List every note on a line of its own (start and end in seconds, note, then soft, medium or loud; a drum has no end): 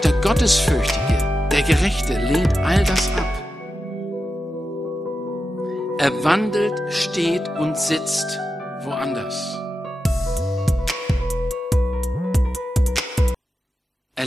0.00 1.69 D3 medium
0.00 1.68 B3 medium
0.00 1.89 B4 medium
0.05 0.35 G1 loud
0.05 1.70 G3 medium
0.05 1.70 G4 medium
0.05 1.51 G5 medium
0.05 kick loud
0.05 closed hi-hat medium
0.26 0.46 C#5 medium
0.26 0.78 D5 medium
0.26 closed hi-hat medium
0.36 0.66 G1 loud
0.36 kick medium
0.36 closed hi-hat medium
0.47 0.86 D5 medium
0.57 0.88 E5 medium
0.68 1.01 G1 loud
0.68 kick medium
0.68 cross-stick loud
0.68 closed hi-hat medium
0.78 1.20 D5 medium
0.88 2.24 E5 medium
0.88 1.68 G5 medium
0.88 clap loud
0.88 closed hi-hat medium
0.99 1.09 D3 loud
1.10 1.70 G1 loud
1.10 kick loud
1.20 1.93 D5 medium
1.20 closed hi-hat medium
1.51 1.78 G5 medium
1.51 cross-stick loud
1.51 closed hi-hat medium
1.72 2.26 F#1 loud
1.72 3.37 C#3 medium
1.72 3.37 F#3 medium
1.72 3.37 A#3 medium
1.72 3.37 F#4 loud
1.72 3.33 F#5 medium
1.72 kick loud
1.72 closed hi-hat medium
1.93 2.45 D5 medium
1.93 2.13 F#5 medium
2.03 closed hi-hat medium
2.14 2.53 E5 medium
2.24 2.36 G1 medium
2.24 2.55 E5 medium
2.34 2.44 F#1 loud
2.34 cross-stick loud
2.34 closed hi-hat medium
2.45 2.67 F#2 loud
2.45 2.86 D5 medium
2.45 kick medium
2.55 3.38 E5 medium
2.55 3.14 F#5 medium
2.55 closed hi-hat medium
2.66 2.76 A#1 loud
2.76 3.36 F#1 loud
2.76 kick medium
2.86 3.24 D5 medium
2.86 clap medium
2.86 closed hi-hat loud
2.97 clap loud
3.08 closed hi-hat medium
3.18 3.90 C#5 medium
3.18 3.38 F#5 medium
3.18 cross-stick loud
3.39 5.04 E3 medium
3.39 5.04 G3 medium
3.39 8.35 B3 medium
3.39 5.04 G4 medium
3.39 5.11 E5 medium
3.59 4.11 B4 medium
3.91 4.21 C#5 medium
4.12 4.53 B4 medium
4.22 4.84 C#5 medium
4.53 5.05 B4 medium
4.84 6.76 C#5 medium
5.05 8.35 D3 medium
5.05 6.70 F#3 medium
5.05 6.70 F#4 medium
5.05 5.32 B4 medium
5.26 5.63 A#4 medium
5.57 5.84 B4 medium
5.78 5.94 A#4 medium
5.88 6.26 B4 medium
6.20 6.57 A#4 medium
6.51 8.56 B4 medium
6.72 8.37 G3 medium
6.72 8.37 G4 medium
6.72 8.17 G5 medium
6.93 7.44 D5 medium
7.24 7.55 E5 medium
7.45 7.86 D5 medium
7.55 8.90 E5 medium
7.87 8.59 D5 medium
8.18 8.45 G5 medium
8.39 10.04 C#3 medium
8.39 10.04 F#3 medium
8.39 10.04 A#3 medium
8.39 10.04 F#4 medium
8.39 9.99 F#5 medium
8.59 9.11 D5 medium
8.91 9.22 E5 medium
9.12 9.53 D5 medium
9.22 10.05 E5 medium
9.53 9.90 D5 medium
9.84 10.57 C#5 medium
10.05 10.38 E1 loud
10.05 11.78 E5 medium
10.05 kick loud
10.05 closed hi-hat medium
10.05 crash loud
10.26 10.78 B4 medium
10.37 10.66 G2 loud
10.37 closed hi-hat medium
10.57 10.88 C#5 medium
10.68 10.88 E1 loud
10.68 kick medium
10.68 closed hi-hat medium
10.78 11.19 B4 medium
10.88 11.51 C#5 medium
10.88 clap loud
10.88 closed hi-hat medium
11.10 11.50 E1 loud
11.10 kick medium
11.20 11.71 B4 medium
11.30 closed hi-hat medium
11.51 13.35 C#5 medium
11.51 closed hi-hat medium
11.72 12.15 B1 loud
11.72 11.99 B4 medium
11.72 kick loud
11.72 closed hi-hat medium
11.93 12.30 A#4 medium
12.03 closed hi-hat medium
12.14 12.33 F#3 loud
12.24 12.51 B4 medium
12.34 12.54 B1 loud
12.34 kick medium
12.34 closed hi-hat medium
12.45 12.61 A#4 medium
12.55 12.92 B4 medium
12.55 closed hi-hat medium
12.76 12.96 B1 loud
12.76 kick medium
12.76 closed hi-hat medium
12.86 13.24 A#4 medium
12.86 closed hi-hat medium
12.97 clap loud
13.17 13.35 B1 loud
13.17 13.35 B4 medium
13.17 kick loud
13.17 closed hi-hat medium
13.28 closed hi-hat medium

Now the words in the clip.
der Gottesfürchtige, der Gerechte lehnt all das ab. Er wandelt, steht und sitzt woanders. Er